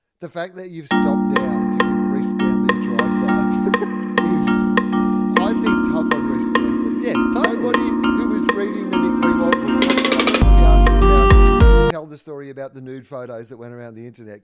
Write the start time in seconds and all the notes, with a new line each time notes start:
0.91 G3 A#3 D4 F4
1.36 G3 A#3 D4 F4, cross-stick
1.80 G3 A#3 D4 F4, cross-stick
2.39 G3 A#3 D4 F4
2.69 cross-stick
2.99 G3 A#3 D4 F4, cross-stick
3.28 G3 A#3 D4 F4
3.74 cross-stick
4.17 G3 A#3 D4 F4, cross-stick
4.47 G3 A#3 D4 F4
4.77 cross-stick
4.92 G3 A#3 D4 F4
5.36 A#3 C4 D4 D#4 F4, cross-stick
5.66 A#3 C4 D4 D#4 F4, swell
6.11 A#3 C4 D4 D#4 F4, cross-stick
6.55 A#3 C4 D4 D#4 F4, cross-stick
7.14 A#3 C4 D4 D#4 F4
7.44 cross-stick
7.74 A#3 C4 D4 D#4 F4, cross-stick
8.04 A#3 C4 D4 D#4 F4
8.49 cross-stick
8.93 A#3 C4 D4 D#4 F4
9.22 A#3 C4 D4 D#4 F4
9.53 cross-stick
9.68 A#3 C4 D4 D#4 F4
9.82 snare
9.90 snare
9.98 snare
10.05 snare
10.12 A#3 C4 D4 D#4 F4, snare
10.20 snare
10.27 snare
10.34 snare
10.41 G1 D3 G3 A#3 D4 F4 G4, kick, low conga, shaker
10.57 high conga, shaker
10.86 A#3 D4 F4 G4, cross-stick, shaker
11.01 G4, low conga, shaker
11.17 high conga, shaker
11.30 A#3 D4 F4 G4, kick, cross-stick
11.46 high conga, shaker
11.60 A#4, kick, low conga, shaker
11.76 shaker